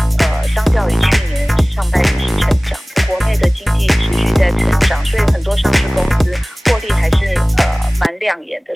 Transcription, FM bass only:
Already playing: A1
0.20 A1
1.03 G1
1.49 A1
2.41 A1
3.20 A1
3.67 A1
4.72 G1
5.18 A1
6.11 A1
6.90 A1
7.13 G1
7.36 A1
7.59 A1

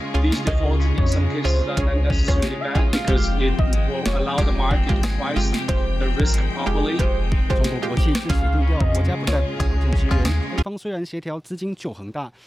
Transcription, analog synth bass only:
0.14 C#2
0.47 C#2
0.98 F2
1.45 C#2
1.77 C#2
2.28 D#2
3.08 F1
3.59 G#1
4.06 F1
4.38 F1
4.89 G#1
5.36 G1
5.69 F1
6.20 G#1
6.67 F1
6.99 F1
7.50 G1
8.30 C#2
8.81 F2
9.27 C#2
9.60 C#2
10.11 D#2
10.58 C#2

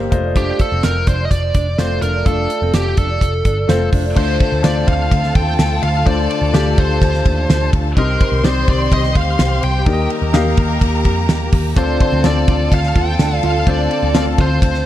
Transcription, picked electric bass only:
0.12 F1
0.72 F1
0.84 F1
1.07 F1
1.31 F1
1.55 F1
1.79 F1
2.02 F1
2.26 F1
2.62 F1
2.73 F1
2.98 F1
3.21 F1
3.45 G1
3.69 F1
3.93 F1
4.17 D2
4.52 D2
4.64 D2
4.88 D2
5.12 D2
5.35 D#2
5.59 D2
5.83 D2
6.07 D2
6.42 D2
6.54 D2
6.78 D2
7.02 D2
7.26 D#2
7.49 D2
7.73 D2
7.97 C2
8.32 C2
8.68 C2
8.92 C2
9.15 D2
9.39 C2
9.63 C2
9.86 D#2
10.22 D#2
10.34 D#2
10.58 D#2
10.81 D#2
11.05 F2
11.29 D#2
11.53 D#2
11.77 D2
12.12 D2
12.24 D2
12.48 D2
12.72 D2
12.96 D#2
13.19 D2
13.43 D2
13.67 D2
14.03 D2
14.15 D2
14.39 D2
14.62 D2

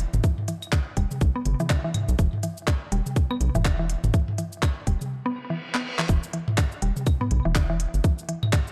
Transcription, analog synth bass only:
0.14 G1
0.97 E1
1.21 B1
1.46 G1
2.09 B1
2.19 E1
2.92 E1
3.41 B1
3.55 E1
4.04 G1
4.87 E1
6.09 E1
6.82 E1
7.31 B1
7.45 E1
7.94 G1

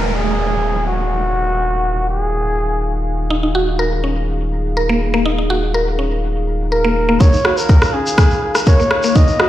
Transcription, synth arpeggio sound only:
3.30 D#4
3.43 D#4
3.55 F#4
3.79 A#4
4.04 C#4
4.77 A#4
4.89 A#3
5.14 A#3
5.26 D#4
5.38 D#4
5.50 F#4
5.74 A#4
5.99 C#4
6.72 A#4
6.85 A#3
7.09 A#3
7.20 D#4
7.33 D#4
7.45 F#4
7.69 A#4
7.94 C#4
8.67 A#4
8.80 A#3
9.04 A#3
9.16 D#4
9.28 D#4
9.40 F#4

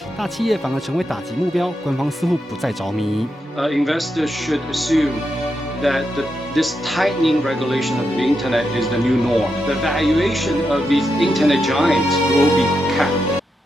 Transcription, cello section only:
0.04 F#2
1.02 B2
2.02 B2
2.97 C#3
3.45 D3
3.92 B2
6.65 B2
8.34 A2
9.17 G2
10.82 E2
11.67 F#2

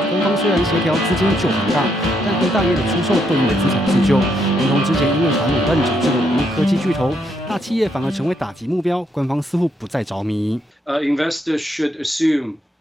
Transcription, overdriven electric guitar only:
0.03 D3 A3 D4
0.21 D3 A3 D4
0.39 D3 A3 D4
0.55 A2 E3 A3
0.75 A2 E3 A3
0.93 A2 E3 A3
1.12 A2 E3 A3
1.30 A2 E3 A3
1.49 A2 E3 A3
1.66 A2 E3 A3
1.85 A2 E3 A3
2.03 A2 E3 A3
2.20 A2 E3 A3
2.39 A2 E3 A3
2.58 A2 E3 A3
2.76 A2 E3 A3
2.92 A2 E3 A3
3.11 A2 E3 A3
3.30 A2 E3 A3
3.48 G2 D3 G3
3.66 G2 D3 G3
3.84 G2 D3 G3
4.02 G2 D3 G3
4.21 G2 D3 G3
4.38 G2 D3 G3
4.57 G2 D3 G3
4.75 G2 D3 G3
4.93 D3 A3 D4
5.11 D3 A3 D4
5.29 D3 A3 D4
5.46 D3 A3 D4
5.64 E2 B2 E3
5.82 E2 B2 E3
6.01 E2 B2 E3
6.20 E2 B2 E3
6.39 A2
6.58 G3
6.75 D3
7.11 E3
7.30 D#3
7.48 A2
7.67 A2
7.85 A2
8.03 G3
8.21 D3
8.58 E3
8.76 D#3
8.93 C3

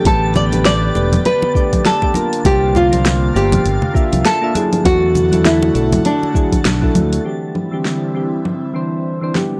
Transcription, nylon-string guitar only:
0.06 A4
0.36 D5
0.65 D5
1.26 B4
1.86 A4
2.46 G4
2.76 F4
3.36 G4
4.26 A4
4.86 F#4
5.45 E4
6.06 D4

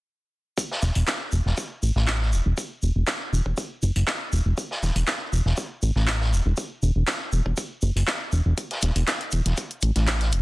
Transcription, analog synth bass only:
0.83 E1
0.96 E1
1.33 E1
1.46 E1
1.83 A1
1.96 A1
2.33 E1
2.46 E1
2.83 E1
2.96 E1
3.33 E1
3.46 E1
3.83 F#1
3.96 F#1
4.33 E1
4.46 E1
4.83 E1
4.96 E1
5.33 E1
5.46 E1
5.83 A1
5.96 A1
6.33 E1
6.46 E1
6.83 E1
6.96 E1
7.33 E1
7.46 E1
7.83 F#1
7.96 F#1
8.33 E1
8.46 E1
8.83 E1
8.96 E1
9.33 E1
9.46 E1
9.83 A1
9.96 A1
10.33 E1

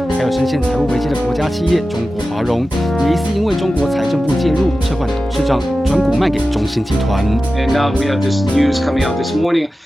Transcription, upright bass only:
0.09 F2
0.62 A#1
1.40 F2
1.66 F2
2.18 F2
2.71 D#2
3.50 A#1
3.76 A#1
4.28 C2
4.80 A#1
5.59 F2
5.85 G#1
6.38 B1
6.90 C2
7.68 G2
7.94 G2
8.46 E2
8.99 F2

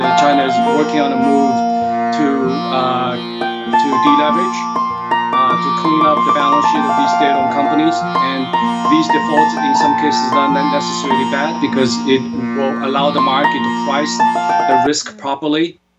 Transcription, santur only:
Already playing: G5 A5 C6
0.04 F5
0.10 F5
0.18 F5
0.25 F5
0.32 F5
0.41 F5
0.48 F5
0.66 A#4
3.41 G5
3.73 A5
3.92 C6
4.06 D6
4.76 C6
5.11 A#5
5.33 D6
5.50 D6
5.84 C6
6.01 D6
6.17 C6
6.29 D6
6.39 C6
6.52 A#5
6.64 A5
6.75 G5
6.89 F5
6.97 F5
7.05 F5
7.13 F5
7.20 F5
7.27 F5
7.34 F5
7.41 F5
7.50 F5
7.58 F5
7.65 F5
8.15 C6
8.53 A#5
8.85 C6
9.09 A#5
9.37 A5
9.57 G5
9.75 A#5
9.80 A5
10.32 C6
11.04 C6
11.10 A#5
13.18 C6
13.44 A#5
14.19 A5
14.35 F5
14.49 G5
14.60 F5
14.71 A5

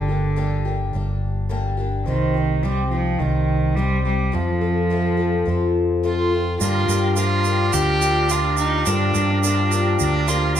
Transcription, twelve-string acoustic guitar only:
0.08 G3 A#3 D4 G4
0.36 G2 D3 G3 A#3 D4 G4
0.65 G3 A#3 D4 G4
0.93 G3 A#3 D4 G4
1.49 G2 D3 G3 A#3 D4 G4
1.77 G3 A#3 D4 G4
2.06 C3 G3 C4 D#4 G4
2.34 C4 D#4 G4
2.63 C3 G3 C4 D#4 G4
2.91 C4 D#4 G4
3.19 G3 C4 D#4 G4
3.77 C3 G3 C4 D#4 G4
4.05 C4 D#4 G4
4.32 F3 C4 F4 A4
4.61 C4 F4 A4
4.90 F3 C4 F4 A4
5.17 C4 F4 A4
5.45 F3 C4 F4 A4
6.03 F3 C4 F4 A4
6.32 C4 F4 A4
6.60 G2 D3 F3 A#3 D4 G4
6.88 F3 A#3 D4 G4
7.16 F3 A#3 D4 G4
7.45 F3 A#3 D4 G4
8.01 F3 A#3 D4 G4
8.29 F3 A#3 D4 G4
8.86 G2 D3 F3 A#3 D4 G4
9.14 F3 A#3 D4 G4
9.43 F3 A#3 D4 G4
9.71 F3 A#3 D4 G4
10.27 F3 A#3 D4 G4
10.55 F3

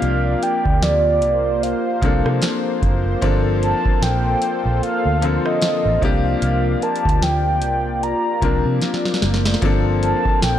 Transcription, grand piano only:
Already playing: F3 A#3 C4 D4 G4
2.01 F3 A#3 C4 D4 A4
3.21 F3 A#3 C4 D4 A4
5.21 D3 F3 A#3 C4 A4
6.01 F3 A#3 C4 D4 G4
8.41 F3 A#3 C4 D4 A#4
9.62 F3 A#3 C4 D4 A4

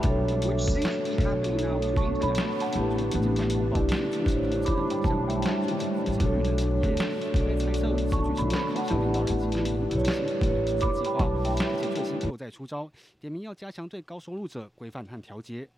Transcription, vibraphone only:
Already playing: B4 E5
0.02 D4 F#4
0.06 A4 C#5
1.16 D4 F#4 A4
1.22 C#5
2.72 D4 E4
2.76 G4 B4
3.72 D4 E4
3.76 G4 D5
4.22 D4 E4 G4
4.28 C5
4.35 C#5
6.18 D4 F#4
6.23 A4 C#5
7.34 D4 F#4 A4
7.40 D5
8.88 E4 G4 B4
8.94 D5
9.90 E4 G4
9.94 B4 C#5
10.42 E4 G4 B4
10.47 C#5

